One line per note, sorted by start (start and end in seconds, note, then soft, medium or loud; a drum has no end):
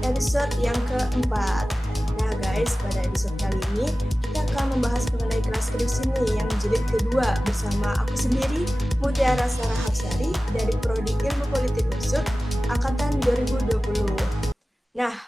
0.00 0.21 G#1 medium
0.00 0.10 F#2 medium
0.00 14.52 D#3 medium
0.00 14.52 B3 medium
0.00 2.18 G#4 medium
0.00 open hi-hat loud
0.00 shaker medium
0.16 0.29 G#2 medium
0.16 closed hi-hat soft
0.27 0.38 B2 loud
0.27 kick loud
0.27 closed hi-hat medium
0.27 shaker medium
0.40 0.49 G#2 medium
0.40 cross-stick medium
0.40 snare soft
0.40 closed hi-hat soft
0.51 0.69 G#1 loud
0.51 0.62 G#2 medium
0.51 cross-stick medium
0.51 open hi-hat loud
0.51 shaker medium
0.64 0.70 A2 medium
0.64 snare medium
0.64 closed hi-hat soft
0.75 0.82 G#3 loud
0.75 kick loud
0.75 snare loud
0.75 clap loud
0.75 closed hi-hat medium
0.75 shaker medium
0.88 1.01 G#2 medium
0.88 snare medium
0.88 closed hi-hat soft
0.99 1.17 G#1 medium
0.99 1.06 F#2 medium
0.99 open hi-hat medium
0.99 shaker medium
1.12 1.21 G#2 medium
1.12 snare soft
1.12 closed hi-hat soft
1.23 1.27 G#2 medium
1.23 kick loud
1.23 cross-stick medium
1.23 closed hi-hat medium
1.23 shaker medium
1.36 1.42 B3 medium
1.36 kick medium
1.36 closed hi-hat soft
1.47 1.65 G#1 loud
1.47 1.58 G#1 medium
1.47 open hi-hat loud
1.47 shaker medium
1.60 1.64 G#2 medium
1.60 closed hi-hat soft
1.71 1.78 G#2 loud
1.71 kick loud
1.71 snare loud
1.71 clap loud
1.71 closed hi-hat medium
1.71 shaker medium
1.84 1.93 G#2 loud
1.84 closed hi-hat soft
1.95 2.13 G#1 medium
1.95 2.02 G#2 medium
1.95 open hi-hat loud
1.95 shaker medium
2.08 2.12 G#2 loud
2.08 closed hi-hat soft
2.19 2.26 G#2 loud
2.19 9.86 B4 medium
2.19 kick loud
2.19 closed hi-hat medium
2.19 shaker medium
2.32 2.41 G#2 medium
2.32 cross-stick medium
2.32 closed hi-hat soft
2.43 2.61 G#1 loud
2.43 2.50 F#2 loud
2.43 cross-stick medium
2.43 open hi-hat loud
2.43 shaker medium
2.56 2.62 D#3 medium
2.56 closed hi-hat soft
2.67 2.74 G#2 medium
2.67 kick loud
2.67 snare loud
2.67 clap loud
2.67 closed hi-hat medium
2.67 open hi-hat medium
2.80 2.89 G#2 loud
2.80 cross-stick medium
2.80 closed hi-hat soft
2.91 3.09 G#1 medium
2.91 2.98 A2 medium
2.91 open hi-hat medium
2.91 shaker medium
3.04 3.10 G#2 medium
3.04 closed hi-hat soft
3.15 3.22 G#2 medium
3.15 kick loud
3.15 cross-stick medium
3.15 closed hi-hat medium
3.15 shaker medium
3.28 3.37 D#3 medium
3.28 closed hi-hat soft
3.39 3.57 G#1 loud
3.39 3.50 G#2 medium
3.39 open hi-hat loud
3.39 shaker medium
3.52 3.56 G#2 medium
3.52 cross-stick medium
3.52 closed hi-hat soft
3.63 3.70 G#2 medium
3.63 kick loud
3.63 snare loud
3.63 clap loud
3.63 closed hi-hat medium
3.63 shaker medium
3.76 3.89 G#2 medium
3.76 closed hi-hat soft
3.87 4.05 G#1 medium
3.87 3.94 F#2 medium
3.87 cross-stick medium
3.87 open hi-hat medium
3.87 shaker medium
4.00 4.13 G#2 medium
4.00 closed hi-hat soft
4.11 4.22 B2 loud
4.11 kick loud
4.11 closed hi-hat medium
4.11 shaker medium
4.24 4.33 G#2 medium
4.24 cross-stick medium
4.24 snare soft
4.24 closed hi-hat soft
4.35 4.53 G#1 loud
4.35 4.46 G#2 medium
4.35 open hi-hat loud
4.35 shaker medium
4.48 4.54 A2 medium
4.48 snare medium
4.48 closed hi-hat soft
4.59 4.66 G#3 loud
4.59 kick loud
4.59 cross-stick medium
4.59 snare loud
4.59 clap loud
4.59 closed hi-hat medium
4.59 shaker medium
4.72 4.85 G#2 medium
4.72 snare medium
4.72 closed hi-hat soft
4.83 5.01 G#1 medium
4.83 4.90 F#2 medium
4.83 open hi-hat medium
4.83 shaker medium
4.96 5.05 G#2 medium
4.96 cross-stick medium
4.96 snare soft
4.96 closed hi-hat soft
5.07 5.11 G#2 medium
5.07 kick loud
5.07 cross-stick medium
5.07 closed hi-hat medium
5.07 shaker medium
5.20 5.26 B3 medium
5.20 kick medium
5.20 closed hi-hat soft
5.31 5.49 G#1 loud
5.31 5.42 G#2 medium
5.31 cross-stick medium
5.31 open hi-hat loud
5.31 shaker medium
5.44 5.50 G#2 medium
5.44 closed hi-hat soft
5.55 5.62 G#3 loud
5.55 kick loud
5.55 snare loud
5.55 clap loud
5.55 closed hi-hat medium
5.55 shaker medium
5.68 5.81 G#2 medium
5.68 cross-stick medium
5.68 closed hi-hat soft
5.79 5.97 G#1 medium
5.79 5.86 F#2 medium
5.79 open hi-hat medium
5.79 shaker medium
5.92 5.98 G#2 medium
5.92 closed hi-hat soft
6.03 6.10 G#2 loud
6.03 kick loud
6.03 cross-stick medium
6.03 closed hi-hat loud
6.03 shaker medium
6.16 6.25 G#2 medium
6.16 cross-stick medium
6.16 closed hi-hat soft
6.27 6.45 G#1 loud
6.27 6.34 F#2 loud
6.27 open hi-hat loud
6.27 shaker medium
6.40 6.46 D#3 medium
6.40 cross-stick medium
6.40 closed hi-hat soft
6.51 6.58 G#2 medium
6.51 kick loud
6.51 snare loud
6.51 clap loud
6.51 closed hi-hat medium
6.51 open hi-hat medium
6.64 6.73 G#2 loud
6.64 closed hi-hat soft
6.75 6.93 G#1 medium
6.75 6.82 A2 medium
6.75 cross-stick medium
6.75 open hi-hat medium
6.75 shaker medium
6.88 6.94 G#2 medium
6.88 closed hi-hat soft
6.99 7.06 G#2 medium
6.99 kick loud
6.99 cross-stick medium
6.99 closed hi-hat loud
6.99 shaker medium
7.12 7.21 D#3 medium
7.12 cross-stick medium
7.12 closed hi-hat soft
7.23 7.41 G#1 loud
7.23 7.34 G#2 medium
7.23 open hi-hat loud
7.23 shaker medium
7.36 7.40 G#2 medium
7.36 closed hi-hat soft
7.47 7.54 G#2 medium
7.47 kick loud
7.47 cross-stick medium
7.47 snare loud
7.47 clap loud
7.47 closed hi-hat medium
7.47 shaker medium
7.60 7.73 G#2 medium
7.60 closed hi-hat soft
7.71 7.89 G#1 medium
7.71 7.78 F#2 medium
7.71 open hi-hat medium
7.71 shaker medium
7.84 7.97 G#2 medium
7.84 cross-stick medium
7.84 closed hi-hat soft
7.95 8.06 B2 loud
7.95 kick loud
7.95 closed hi-hat medium
7.95 shaker medium
8.08 8.17 G#2 medium
8.08 cross-stick medium
8.08 snare soft
8.08 closed hi-hat soft
8.19 8.37 G#1 loud
8.19 8.30 G#2 medium
8.19 cross-stick medium
8.19 open hi-hat loud
8.19 shaker medium
8.32 8.38 A2 medium
8.32 snare medium
8.32 closed hi-hat soft
8.43 8.50 G#3 loud
8.43 kick loud
8.43 snare loud
8.43 clap loud
8.43 closed hi-hat medium
8.43 shaker medium
8.56 8.69 G#2 medium
8.56 cross-stick medium
8.56 snare medium
8.56 closed hi-hat soft
8.67 8.85 G#1 medium
8.67 8.74 F#2 medium
8.67 open hi-hat medium
8.67 shaker medium
8.80 8.89 G#2 medium
8.80 snare soft
8.80 closed hi-hat soft
8.91 8.95 G#2 medium
8.91 kick loud
8.91 cross-stick medium
8.91 closed hi-hat loud
8.91 reverse cymbal medium
8.91 shaker medium
9.04 9.10 B3 medium
9.04 kick medium
9.04 closed hi-hat soft
9.15 9.19 G#1 medium
9.15 9.33 G#1 loud
9.15 snare loud
9.15 open hi-hat loud
9.15 open hi-hat medium
9.28 9.37 C#3 medium
9.28 cross-stick medium
9.28 snare loud
9.28 closed hi-hat soft
9.28 open hi-hat medium
9.39 9.43 G#2 loud
9.39 kick loud
9.39 snare loud
9.39 clap loud
9.39 closed hi-hat medium
9.39 open hi-hat medium
9.52 9.56 F#2 medium
9.52 closed hi-hat soft
9.63 9.81 G#1 loud
9.63 9.70 G#2 loud
9.63 cross-stick medium
9.63 open hi-hat medium
9.63 shaker medium
9.76 9.80 A2 medium
9.76 closed hi-hat soft
9.87 9.94 G#2 loud
9.87 14.52 G#4 medium
9.87 kick loud
9.87 closed hi-hat medium
9.87 crash medium
9.87 shaker medium
10.00 10.09 G#2 medium
10.00 cross-stick medium
10.00 closed hi-hat soft
10.11 10.29 G#1 loud
10.11 10.18 F#2 loud
10.11 cross-stick medium
10.11 open hi-hat loud
10.11 shaker medium
10.24 10.30 D#3 medium
10.24 closed hi-hat soft
10.35 10.42 G#2 medium
10.35 kick loud
10.35 snare loud
10.35 clap loud
10.35 closed hi-hat medium
10.35 open hi-hat medium
10.48 10.57 G#2 loud
10.48 cross-stick medium
10.48 closed hi-hat soft
10.59 10.77 G#1 medium
10.59 10.66 A2 medium
10.59 open hi-hat medium
10.59 shaker medium
10.72 10.78 G#2 medium
10.72 closed hi-hat soft
10.83 10.90 G#2 medium
10.83 kick loud
10.83 cross-stick medium
10.83 closed hi-hat loud
10.83 shaker medium
10.96 11.05 D#3 medium
10.96 closed hi-hat soft
11.07 11.25 G#1 loud
11.07 11.18 G#2 medium
11.07 open hi-hat loud
11.07 shaker medium
11.20 11.24 G#2 medium
11.20 cross-stick medium
11.20 closed hi-hat soft
11.31 11.38 G#2 medium
11.31 kick loud
11.31 snare loud
11.31 clap loud
11.31 closed hi-hat medium
11.31 shaker medium
11.44 11.57 G#2 medium
11.44 closed hi-hat soft
11.55 11.73 G#1 medium
11.55 11.62 F#2 medium
11.55 cross-stick medium
11.55 open hi-hat medium
11.55 shaker medium
11.68 11.81 G#2 medium
11.68 closed hi-hat soft
11.79 11.90 B2 loud
11.79 kick loud
11.79 closed hi-hat medium
11.79 shaker medium
11.92 12.01 G#2 medium
11.92 cross-stick medium
11.92 snare soft
11.92 closed hi-hat soft
12.03 12.21 G#1 loud
12.03 12.14 G#2 medium
12.03 open hi-hat loud
12.03 shaker medium
12.16 12.22 A2 medium
12.16 snare medium
12.16 closed hi-hat soft
12.27 12.34 G#3 loud
12.27 kick loud
12.27 cross-stick medium
12.27 snare loud
12.27 clap loud
12.27 closed hi-hat medium
12.27 shaker medium
12.40 12.53 G#2 medium
12.40 snare medium
12.40 closed hi-hat soft
12.51 12.69 G#1 medium
12.51 12.58 F#2 medium
12.51 open hi-hat medium
12.51 shaker medium
12.64 12.73 G#2 medium
12.64 cross-stick medium
12.64 snare soft
12.64 closed hi-hat soft
12.75 12.79 G#2 medium
12.75 kick loud
12.75 cross-stick medium
12.75 closed hi-hat medium
12.75 shaker medium
12.88 12.94 B3 medium
12.88 kick medium
12.88 closed hi-hat soft
12.99 13.17 G#1 loud
12.99 13.10 G#2 medium
12.99 cross-stick medium
12.99 open hi-hat loud
12.99 shaker medium
13.12 13.18 G#2 medium
13.12 closed hi-hat soft
13.23 13.30 G#3 loud
13.23 kick loud
13.23 snare loud
13.23 clap loud
13.23 closed hi-hat medium
13.23 shaker medium
13.36 13.49 G#2 medium
13.36 cross-stick medium
13.36 closed hi-hat soft
13.47 13.65 G#1 medium
13.47 13.54 F#2 medium
13.47 open hi-hat loud
13.47 shaker medium
13.60 13.66 G#2 medium
13.60 closed hi-hat soft
13.71 13.78 G#2 loud
13.71 kick loud
13.71 cross-stick medium
13.71 closed hi-hat medium
13.71 shaker medium
13.84 13.93 G#2 medium
13.84 cross-stick medium
13.84 closed hi-hat soft
13.95 14.13 G#1 loud
13.95 14.02 F#2 loud
13.95 open hi-hat loud
13.95 shaker medium
14.08 14.14 D#3 medium
14.08 cross-stick medium
14.08 closed hi-hat soft
14.19 14.26 G#2 medium
14.19 kick loud
14.19 snare loud
14.19 clap loud
14.19 closed hi-hat medium
14.19 open hi-hat medium
14.32 14.41 G#2 loud
14.32 closed hi-hat soft
14.43 14.52 G#1 medium
14.43 14.50 A2 medium
14.43 cross-stick medium
14.43 open hi-hat medium
14.43 shaker medium